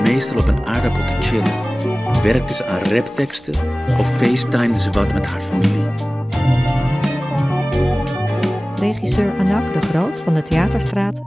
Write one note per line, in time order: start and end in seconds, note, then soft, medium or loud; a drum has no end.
0.00 0.53 D#3 loud
0.00 0.54 A#3 loud
0.00 0.54 C4 medium
0.00 0.54 G4 loud
0.00 0.72 G4 medium
0.00 0.72 C5 medium
0.00 0.72 D#5 medium
0.00 0.72 A#5 medium
0.05 snare loud
0.05 closed hi-hat medium
0.05 maracas medium
0.39 0.54 C2 medium
0.39 kick loud
0.39 closed hi-hat medium
0.39 high woodblock medium
0.39 maracas soft
0.39 shaker medium
0.74 1.27 F1 loud
0.74 2.12 F3 loud
0.74 2.14 C4 medium
0.74 2.14 D#4 medium
0.74 2.14 A4 loud
0.74 1.40 F5 loud
0.74 closed hi-hat medium
0.74 maracas medium
1.09 shaker soft
1.09 maracas soft
1.44 1.62 D#5 medium
1.44 snare loud
1.44 closed hi-hat medium
1.44 maracas medium
1.63 1.77 C5 medium
1.63 high woodblock medium
1.78 2.44 D5 medium
1.78 maracas medium
1.78 shaker medium
2.13 2.41 F1 loud
2.13 2.46 F3 loud
2.13 2.46 A#3 medium
2.13 2.46 D4 medium
2.13 2.47 G#4 loud
2.13 closed hi-hat medium
2.13 maracas medium
2.49 2.80 D5 medium
2.49 closed hi-hat medium
2.49 shaker medium
2.49 maracas medium
2.67 3.14 F3 loud
2.67 3.15 A#3 medium
2.67 3.15 D4 medium
2.67 3.15 G#4 loud
2.84 snare loud
2.84 snare medium
2.84 closed hi-hat medium
2.84 maracas medium
3.19 closed hi-hat medium
3.19 maracas medium
3.19 shaker medium
3.54 4.06 D#2 loud
3.54 4.91 D#3 loud
3.54 4.91 A#3 medium
3.54 4.92 C4 medium
3.54 4.92 G4 loud
3.54 closed hi-hat medium
3.54 maracas medium
3.88 maracas soft
3.88 shaker soft
4.24 snare loud
4.24 snare medium
4.24 closed hi-hat medium
4.24 maracas medium
4.43 high woodblock medium
4.58 maracas medium
4.58 shaker medium
4.92 5.20 C2 loud
4.92 5.25 D#3 medium
4.92 5.25 A#3 loud
4.92 5.25 C4 medium
4.92 5.26 G4 loud
4.92 closed hi-hat medium
4.92 maracas medium
5.28 closed hi-hat medium
5.28 shaker medium
5.28 maracas medium
5.48 6.11 D#3 medium
5.48 6.12 A#3 medium
5.48 6.12 C4 medium
5.48 6.12 G4 loud
5.63 snare loud
5.63 closed hi-hat medium
5.63 maracas medium
5.98 closed hi-hat medium
5.98 maracas soft
5.98 shaker medium
6.30 6.86 F1 loud
6.30 7.70 F3 loud
6.30 7.72 C4 medium
6.30 7.72 D#4 loud
6.30 7.73 A4 loud
6.30 6.97 F5 loud
6.30 closed hi-hat medium
6.30 maracas medium
6.67 shaker soft
6.67 maracas soft
7.01 7.19 D#5 medium
7.01 snare loud
7.01 snare medium
7.01 closed hi-hat medium
7.01 maracas medium
7.21 7.35 C5 medium
7.21 high woodblock medium
7.37 8.03 D5 loud
7.37 maracas medium
7.37 shaker medium
7.71 7.99 F1 loud
7.71 8.04 F3 loud
7.71 8.04 A#3 medium
7.71 8.04 D4 medium
7.71 8.05 G#4 loud
7.71 closed hi-hat medium
7.71 maracas medium
8.07 8.39 D5 medium
8.07 closed hi-hat medium
8.07 shaker medium
8.07 maracas medium
8.25 8.72 F3 loud
8.25 8.73 A#3 medium
8.25 8.73 D4 medium
8.25 8.73 G#4 loud
8.42 snare loud
8.42 closed hi-hat medium
8.42 maracas medium
8.77 closed hi-hat medium
8.77 maracas soft
8.77 shaker medium
9.12 9.64 D#2 loud
9.12 10.49 D#3 loud
9.12 10.49 A#3 medium
9.12 10.50 C4 medium
9.12 10.50 G4 loud
9.12 closed hi-hat medium
9.12 maracas medium
9.46 shaker soft
9.46 maracas soft
9.82 snare loud
9.82 snare medium
9.82 closed hi-hat medium
9.82 maracas medium
10.01 high woodblock medium
10.16 maracas medium
10.16 shaker medium
10.50 10.78 C2 loud
10.50 10.83 D#3 medium
10.50 10.83 A#3 medium
10.50 10.83 C4 medium
10.50 10.84 G4 loud
10.50 closed hi-hat medium
10.50 maracas medium
10.86 closed hi-hat medium
10.86 shaker medium
10.86 maracas medium